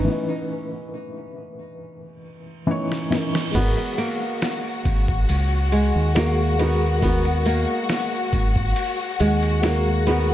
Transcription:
Already playing: felt piano E3 C#4 D#4 B4
0.04 felt piano E3 C#4
0.10 felt piano D#4 B4
1.81 reverse cymbal
2.67 felt piano E3 C#4 D#4
2.71 felt piano C#5
2.92 snare
3.10 felt piano E3 C#4 D#4, snare
3.15 felt piano A#4
3.35 snare
3.52 fingered electric bass G#1, felt piano G#3, nylon-string guitar B3, string section F#4, kick, crash, ride
3.57 felt piano F#4 A#4
3.98 nylon-string guitar A#3, ride
4.42 snare, ride
4.85 fingered electric bass G#1, kick, ride
5.08 kick
5.29 fingered electric bass C#2, ride
5.72 nylon-string guitar G#3, ride
5.96 fingered electric bass D#2
6.15 felt piano G#3 F#4 A#4, nylon-string guitar A#3, snare, ride
6.59 felt piano G#3 F#4 A#4, nylon-string guitar B3, ride
7.00 felt piano G#3, nylon-string guitar B3, kick, ride
7.05 felt piano F#4 A#4
7.25 ride
7.46 nylon-string guitar A#3, ride
7.89 snare, ride
8.33 fingered electric bass G#1, kick, ride
8.56 kick
8.76 ride
9.20 fingered electric bass D#2, nylon-string guitar G#3, ride
9.43 ride
9.62 felt piano G#3 F#4 A#4, nylon-string guitar A#3, snare, open hi-hat
10.07 felt piano G#3 F#4, nylon-string guitar B3, ride
10.11 felt piano A#4

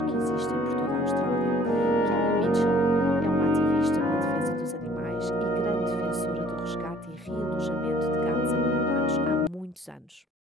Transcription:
Already playing: french horn D#4
0.10 tuba F#1, trombone F#3, french horn A#3, trumpet D#4, cornet F#4
0.50 french horn B3
0.87 french horn C#4, cornet G#4
1.27 french horn B3
1.64 tuba F1, trombone G#3, french horn A#3, trumpet D4, cornet A#4
2.04 french horn G#3
2.42 tuba F#1, trombone F#3, french horn A#3, trumpet D#4, cornet A#4
3.02 french horn C#4
3.21 trombone F#3, french horn D#4, trumpet D#4, cornet A#4
4.00 tuba G#1, trombone F3, french horn C#4, trumpet F4, cornet B4
4.40 french horn B3
4.81 tuba A#1, trombone F#3, french horn A#3, trumpet A#4, cornet D#5
6.45 trombone F3, trumpet A#4, cornet D5
7.27 tuba D#2, trombone F#3, french horn F#3, trumpet A#4, cornet D#5
7.81 french horn A#3
8.33 french horn B3
8.86 french horn C#4
9.26 french horn D#4

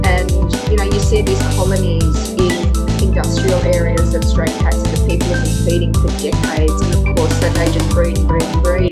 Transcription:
Already playing: analog synth pad G3 D4 B4 D5
0.04 tonewheel organ G3, kick, closed hi-hat
0.18 closed hi-hat
0.29 kick, closed hi-hat
0.42 fingered electric bass G1, tonewheel organ E3
0.53 tonewheel organ B3, snare, closed hi-hat
0.66 tonewheel organ E3, kick
0.78 tonewheel organ G3, closed hi-hat
0.91 fingered electric bass G1, snare
1.02 kick, closed hi-hat
1.16 tonewheel organ G4, closed hi-hat
1.26 fingered electric bass G1, tonewheel organ G3, snare, closed hi-hat
1.40 tonewheel organ B3, snare, closed hi-hat
1.51 open hi-hat
1.65 fingered electric bass G1
1.76 closed hi-hat
2.01 fingered electric bass A1, tonewheel organ A3, analog synth pad E4 A4 C5, kick, closed hi-hat
2.14 snare
2.25 closed hi-hat
2.39 fingered electric bass A1, tonewheel organ G3, snare
2.50 tonewheel organ E4, snare, closed hi-hat
2.63 tonewheel organ G3, kick
2.75 tonewheel organ A3, closed hi-hat
2.88 fingered electric bass A1, snare
2.99 kick, closed hi-hat
3.13 tonewheel organ A4
3.24 fingered electric bass A1, closed hi-hat
3.37 tonewheel organ C4, snare
3.48 snare, closed hi-hat
3.62 fingered electric bass A1
3.73 closed hi-hat
3.97 fingered electric bass A1, tonewheel organ A3, kick, closed hi-hat
4.11 closed hi-hat
4.22 kick, closed hi-hat
4.35 fingered electric bass A1, tonewheel organ G3
4.47 tonewheel organ E4, snare, closed hi-hat
4.60 tonewheel organ G3, kick
4.71 tonewheel organ A3, closed hi-hat
4.85 fingered electric bass A1, snare
4.96 kick, closed hi-hat
5.09 tonewheel organ A4, closed hi-hat
5.21 fingered electric bass A1, snare, closed hi-hat
5.34 tonewheel organ C4, snare
5.45 open hi-hat
5.59 fingered electric bass A1
5.70 closed hi-hat
5.94 fingered electric bass G1, tonewheel organ G3, analog synth pad G3 D4 B4 D5, kick, closed hi-hat
6.08 snare
6.19 closed hi-hat
6.32 fingered electric bass G1, tonewheel organ E3, snare
6.44 tonewheel organ B3, snare, closed hi-hat
6.57 tonewheel organ E3, kick
6.68 tonewheel organ G3, closed hi-hat
6.82 fingered electric bass G1, snare
6.93 kick, closed hi-hat
7.06 tonewheel organ G4
7.17 fingered electric bass G1, snare, closed hi-hat
7.31 tonewheel organ B3, snare, closed hi-hat
7.42 snare, closed hi-hat
7.55 fingered electric bass G1, snare, closed hi-hat
7.66 snare, closed hi-hat
7.80 snare, closed hi-hat
7.91 fingered electric bass G1, tonewheel organ G3, analog synth pad E5, kick, closed hi-hat
8.04 closed hi-hat
8.16 kick, closed hi-hat
8.29 fingered electric bass G1, tonewheel organ E3
8.40 tonewheel organ B3, snare, closed hi-hat
8.54 tonewheel organ E3, kick
8.65 tonewheel organ G3, closed hi-hat
8.78 fingered electric bass G1

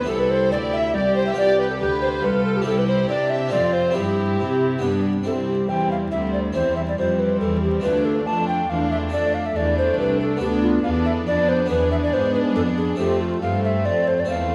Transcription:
Already playing: recorder B4
0.03 harpsichord C4 E4 G4
0.08 harpsichord C2, cello section C2, viola section E4, recorder A4, violin section A4
0.18 violin section B4, recorder B4
0.30 violin section C5, recorder C5
0.51 harpsichord D2, cello section D2, viola section E4, violin section G4 D5, recorder D5
0.72 violin section E5, recorder E5
0.94 harpsichord C2, cello section C2, violin section G4 D5, viola section G4, recorder D5
1.15 violin section C5, recorder C5
1.26 violin section E5, recorder E5
1.33 harpsichord B3 F4 G4
1.37 cello section C2, harpsichord C2, violin section D5, recorder D5
1.59 violin section B4, recorder B4
1.69 violin section A4, recorder A4
1.80 harpsichord D2, cello section D2, violin section G4 B4, recorder G4
2.02 violin section C5, recorder C5
2.22 harpsichord C2, cello section C2, viola section F4, violin section A4 B4, recorder B4
2.45 violin section A4, recorder A4
2.55 violin section G4, recorder G4
2.62 harpsichord C4 E4 G4, viola section E4, violin section A4
2.66 harpsichord C2, cello section C2, violin section G4, recorder A4
2.77 violin section B4, recorder B4
2.87 violin section C5, recorder C5
3.08 cello section C3, harpsichord C3, viola section D4, violin section D5, recorder D5
3.30 recorder E5, violin section E5
3.48 harpsichord C4 F4 A4, viola section C4, violin section F4 D5, recorder D5
3.52 cello section F2, harpsichord F2
3.73 recorder C5, violin section C5
3.91 harpsichord C4 E4 G4
3.95 cello section G2, harpsichord G2, viola section C4, violin section E4 G4, recorder G4
4.39 cello section C3, harpsichord C3
4.78 harpsichord B3 D4 G4
4.83 cello section G2, harpsichord G2, viola section B3, violin section D4
5.23 cello section C2, harpsichord C2 C4 E4, viola section G3, violin section C4 E4, recorder A4
5.48 recorder G4
5.69 cello section E2, harpsichord E2, viola section G3, violin section C4 E4, recorder G5
5.91 recorder F5
6.11 harpsichord D2, cello section D2, viola section G3, violin section C4 E4, recorder E5
6.33 recorder D5
6.53 cello section E2, harpsichord E2 C4 E4, viola section G3, violin section C4 E4, recorder C5
6.76 recorder E5
6.88 recorder D5
6.98 cello section F2, harpsichord F2, viola section G3, violin section C4 E4, recorder C5
7.19 recorder B4
7.40 cello section E2, harpsichord E2, recorder A4
7.62 recorder G4
7.80 cello section D2, harpsichord A3 D4 F4, recorder B4
7.84 harpsichord D2, viola section A3, violin section D4 F4
8.05 recorder A4
8.26 cello section F2, harpsichord F2, viola section A3, violin section D4 F4, recorder A5
8.48 recorder G5
8.70 cello section E2, harpsichord E2, viola section A3, violin section D4 F4, recorder F5
8.91 recorder E5
9.09 harpsichord A3 D4 A4
9.13 cello section F2, harpsichord F2, viola section A3, violin section D4 A4, recorder D5
9.34 recorder F5
9.46 recorder E5
9.56 cello section E2, harpsichord E2, viola section A3, violin section D4 A4, recorder D5
9.78 recorder C5
9.98 harpsichord C2, cello section C2, recorder B4
10.20 recorder A4
10.37 harpsichord B3 D4 A4
10.41 cello section D2, harpsichord D2, viola section B3, violin section D4 A4, recorder G4
10.62 recorder F4
10.84 cello section E2, harpsichord E2, viola section B3, violin section D4 A4, recorder F5
11.06 recorder E5
11.27 harpsichord F2, cello section F2, viola section B3, violin section D4 A4, recorder D5
11.49 recorder C5
11.66 harpsichord B3 D4 G#4
11.70 cello section E2, harpsichord E2, viola section B3, violin section D4 G#4, recorder B4
11.91 recorder E5
12.03 recorder D5
12.13 cello section G#2, harpsichord G#2, recorder C5
12.34 recorder B4
12.56 harpsichord F2, cello section F2, recorder A4
12.77 recorder G#4
12.95 cello section F2, harpsichord A3 C4 A4, recorder G4, violin section A4
12.99 harpsichord F2, viola section A3, violin section C4
13.21 recorder F4
13.42 cello section G2, harpsichord G2, viola section A3, violin section C4 A4, recorder F5
13.64 recorder E5
13.85 cello section F2, harpsichord F2, recorder D5
14.08 recorder C5
14.20 recorder D5
14.25 harpsichord A3 C4 A4, viola section A3
14.29 cello section E2, harpsichord E2, violin section C4 A4, recorder F5

